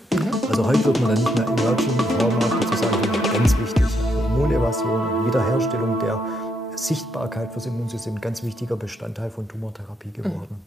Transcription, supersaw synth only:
0.12 0.17 E4 loud
0.22 0.28 A3 medium
0.33 0.38 A3 medium
0.43 0.49 C4 loud
0.53 0.59 A3 medium
0.64 0.69 A3 medium
0.74 0.80 A3 medium
0.85 1.70 E4 loud
1.78 1.84 E4 loud
1.89 1.94 A3 medium
1.99 2.05 A3 medium
2.10 2.15 C4 loud
2.20 2.26 A3 medium
2.30 2.36 A3 medium
2.41 2.46 A3 medium
2.51 3.37 E4 loud
3.45 3.57 E4 medium
3.76 7.54 E4 loud

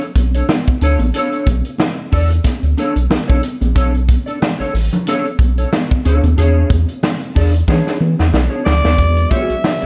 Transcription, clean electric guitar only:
0.17 muted clean electric guitar stroke soft
0.35 0.46 D4 medium
0.35 0.46 A4 medium
0.35 0.45 C#5 medium
0.68 muted clean electric guitar stroke soft
0.82 0.99 D4 loud
0.82 1.00 A4 medium
0.82 1.00 C#5 loud
1.15 1.45 D4 medium
1.15 1.45 A4 loud
1.15 1.46 C#5 loud
1.65 muted clean electric guitar stroke soft
1.98 muted clean electric guitar stroke soft
2.12 2.30 D4 medium
2.12 2.30 A4 loud
2.12 2.30 D5 loud
2.31 muted clean electric guitar stroke soft
2.64 muted clean electric guitar stroke soft
2.78 2.95 D4 medium
2.78 2.96 A4 loud
2.78 2.95 C#5 medium
2.96 muted clean electric guitar stroke soft
3.10 muted clean electric guitar stroke soft
3.28 3.42 D4 medium
3.28 3.42 A4 medium
3.28 3.42 C#5 medium
3.43 muted clean electric guitar stroke soft
3.62 muted clean electric guitar stroke soft
3.75 3.93 D4 medium
3.75 3.94 A4 medium
3.75 3.93 C#5 medium
3.94 muted clean electric guitar stroke soft
4.09 muted clean electric guitar stroke soft
4.26 4.38 D4 medium
4.26 4.38 A4 medium
4.26 4.37 D5 medium
4.41 muted clean electric guitar stroke soft
4.60 4.74 D4 medium
4.60 4.74 A4 medium
4.60 4.73 C#5 medium
4.75 muted clean electric guitar stroke soft
4.92 muted clean electric guitar stroke medium
5.07 5.25 D4 medium
5.07 5.25 A4 loud
5.07 5.26 C#5 loud
5.41 muted clean electric guitar stroke soft
5.58 5.69 D4 soft
5.58 5.69 A4 medium
5.58 5.69 C#5 medium
5.91 muted clean electric guitar stroke soft
6.05 6.26 D4 medium
6.05 6.24 A4 medium
6.05 6.23 C#5 loud
6.24 muted clean electric guitar stroke soft
6.37 6.68 D4 medium
6.37 6.68 G#4 loud
6.37 6.69 C#5 loud
6.88 muted clean electric guitar stroke soft
7.21 muted clean electric guitar stroke soft
7.35 7.53 D4 medium
7.35 7.53 G#4 medium
7.35 7.53 D5 loud
7.54 muted clean electric guitar stroke soft
7.68 7.98 D4 medium
7.68 7.99 G#4 medium
7.68 7.99 C#5 medium
8.00 muted clean electric guitar stroke medium
8.19 muted clean electric guitar stroke soft
8.33 muted clean electric guitar stroke soft
8.50 8.64 D4 medium
8.50 8.65 G#4 medium
8.50 8.65 C#5 medium
8.65 muted clean electric guitar stroke soft
8.84 muted clean electric guitar stroke soft
9.31 9.53 F#4 medium
9.31 9.53 G#4 medium
9.31 9.53 D5 medium
9.82 9.86 D5 medium

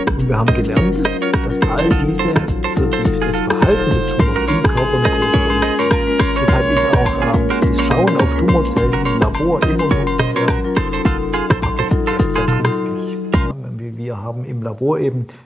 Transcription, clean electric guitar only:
0.48 0.59 C5 medium
0.48 0.59 D#5 medium
0.77 0.88 A#4 medium
0.77 0.87 C#5 medium
1.05 1.17 C5 medium
1.05 1.16 D#5 medium
1.22 1.30 A#4 medium
1.22 1.30 C#5 medium
1.34 1.45 F#4 medium
1.34 1.45 A#4 medium
1.62 1.74 A4 medium
1.62 1.73 C5 medium
1.79 1.87 A4 medium
1.79 1.87 C5 medium
1.91 2.02 F4 medium
1.91 2.02 A4 medium
2.19 2.31 A4 medium
2.19 2.30 C5 medium
2.36 2.44 F4 medium
2.36 2.44 A4 medium
2.64 2.73 A4 medium
2.64 2.72 C5 medium
2.93 3.01 A4 medium
2.93 3.01 C5 medium
3.22 3.30 F4 medium
3.22 3.29 G#4 medium
3.34 3.45 F4 medium
3.34 3.44 A4 medium
3.62 3.81 F4 medium
3.62 3.81 A4 medium
4.36 4.44 F#4 medium
4.36 4.44 A#4 medium
4.48 4.59 A#4 medium
4.48 4.59 C#5 medium
5.05 5.16 C5 medium
5.05 5.16 D#5 medium
5.34 5.45 A#4 medium
5.34 5.45 C#5 medium
5.62 5.74 C5 medium
5.62 5.73 D#5 medium
5.79 5.87 A#4 medium
5.79 5.87 C#5 medium
5.91 6.02 F4 medium
5.91 6.02 A#4 medium
6.19 6.31 A#4 medium
6.19 6.30 C#5 medium
6.36 6.44 A#4 medium
6.36 6.44 C#5 medium
6.48 6.59 F4 medium
6.48 6.59 A#4 medium
6.77 6.88 A#4 medium
6.77 6.87 C#5 medium
6.93 7.02 F#4 medium
6.93 7.01 A#4 medium
7.22 7.30 F4 medium
7.22 7.30 G#4 medium
7.50 7.59 F#4 medium
7.50 7.58 A#4 medium
7.79 7.87 A#4 medium
7.79 7.87 C#5 medium
7.91 8.02 C5 medium
7.91 8.02 D#5 medium
8.20 8.39 A#4 medium
8.20 8.38 C#5 medium
8.93 9.02 F#4 medium
8.93 9.01 A#4 medium
9.05 9.17 A#4 medium
9.05 9.16 C#5 medium
9.62 9.74 C5 medium
9.62 9.73 D#5 medium
9.91 10.02 A#4 medium
9.91 10.02 C#5 medium
10.19 10.31 C5 medium
10.19 10.30 D#5 medium
10.36 10.44 A#4 medium
10.36 10.44 C#5 medium
10.48 10.59 F#4 medium
10.48 10.59 A#4 medium
10.76 10.88 A4 medium
10.76 10.87 C5 medium
10.93 11.01 A4 medium
10.93 11.01 C5 medium
11.05 11.16 F4 medium
11.05 11.16 A4 medium
11.34 11.45 F4 medium
11.34 11.44 G#4 medium
11.50 11.59 A4 medium
11.50 11.58 C5 medium
11.79 11.87 A4 medium
11.79 11.87 C5 medium
12.07 12.16 F4 medium
12.07 12.15 A4 medium
12.36 12.44 F4 medium
12.36 12.44 G#4 medium
12.48 12.59 F4 medium
12.48 12.59 A4 medium
13.34 13.45 F4 medium
13.34 13.44 A#4 loud

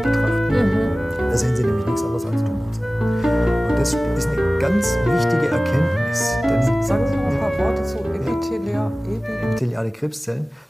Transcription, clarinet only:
0.04 0.47 B4 medium
0.51 0.98 A4 medium
0.96 1.43 B4 medium
1.41 1.63 A4 medium
1.64 2.28 G4 medium
2.78 3.21 B4 medium
3.24 3.95 A#4 medium
3.93 4.18 A4 medium
4.16 4.62 A#4 medium
4.61 5.08 C5 medium
5.06 5.53 A#4 medium
5.52 5.98 C5 medium
5.97 6.42 D5 medium
6.43 6.86 E5 medium
6.88 8.23 C#5 medium
9.20 9.60 D5 medium

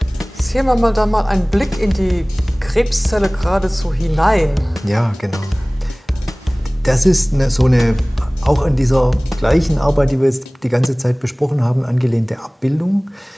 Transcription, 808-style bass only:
0.01 0.19 D#1 loud
0.39 1.49 D#1 loud
1.53 1.90 D#1 loud
1.91 2.09 D#1 loud
2.10 2.37 D#1 loud
2.38 2.47 D#1 loud
2.48 3.03 E1 loud
3.05 3.41 E1 loud
3.43 4.20 E1 loud
4.19 4.39 G#1 loud
4.38 4.56 E1 loud
4.57 4.75 E2 loud
5.52 5.88 D#1 loud
6.09 6.27 D#1 loud
6.47 7.57 D#1 loud
7.61 7.97 D#1 loud
7.99 8.17 D#1 loud
8.18 8.45 D#1 loud
8.46 8.55 D#1 loud
8.56 9.10 E1 loud
9.13 9.49 E1 loud
9.51 10.08 E1 loud

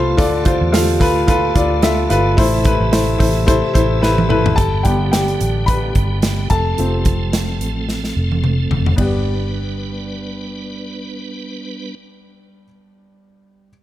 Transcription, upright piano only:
0.00 0.17 F4 loud
0.00 0.18 A4 loud
0.00 0.21 B4 loud
0.00 0.20 C5 loud
0.00 0.19 D5 medium
0.00 0.16 F5 medium
0.00 0.21 A5 medium
0.17 0.96 D3 medium
0.17 0.40 F4 loud
0.17 0.41 A4 loud
0.17 0.41 D5 loud
0.45 0.68 F4 loud
0.45 0.68 A4 medium
0.45 0.68 C5 loud
0.72 0.95 F4 medium
0.72 0.95 A4 medium
0.72 0.96 F5 medium
1.00 1.23 F4 medium
1.00 1.23 A4 medium
1.00 1.23 B4 loud
1.27 1.50 F4 loud
1.27 1.51 A4 loud
1.27 1.51 B4 loud
1.55 1.78 F4 loud
1.55 1.78 A4 medium
1.55 1.79 D5 loud
1.82 2.05 F4 medium
1.82 2.05 A4 medium
1.82 2.06 E5 loud
2.10 2.32 F4 medium
2.10 2.33 A4 medium
2.10 2.33 B4 loud
2.37 3.16 A2 medium
2.37 2.60 E4 loud
2.37 2.60 A4 loud
2.37 2.61 C5 loud
2.64 2.87 E4 medium
2.64 2.88 A4 medium
2.64 2.88 B4 loud
2.92 3.15 E4 medium
2.92 3.15 A4 medium
2.92 3.15 C5 medium
3.18 3.42 E4 medium
3.18 3.42 A4 medium
3.18 3.42 C5 loud
3.47 3.70 E4 loud
3.47 3.70 A4 loud
3.47 3.70 C5 loud
3.73 3.97 E4 loud
3.73 3.97 A4 medium
3.73 3.97 C5 loud
4.01 4.24 E4 medium
4.01 4.25 A4 medium
4.01 4.25 B4 loud
4.29 4.52 E4 medium
4.29 4.52 A4 medium
4.29 4.52 B4 loud
4.56 4.83 A4 medium
4.56 4.85 A5 medium
4.83 5.63 D3 soft
4.83 5.63 G3 soft
4.83 5.64 B3 medium
4.83 5.11 G4 medium
4.83 5.10 G5 medium
5.12 5.64 G4 medium
5.12 5.69 G5 medium
5.66 6.47 B4 medium
5.66 6.52 B5 medium
6.50 8.40 A4 medium
6.50 8.39 A5 medium
6.78 7.56 F3 soft
6.78 7.57 A3 soft
6.78 7.57 C4 medium
8.96 12.64 G2 medium
8.96 12.63 B3 medium
8.96 12.64 D4 medium
8.96 12.65 G4 medium
9.01 12.66 D5 medium

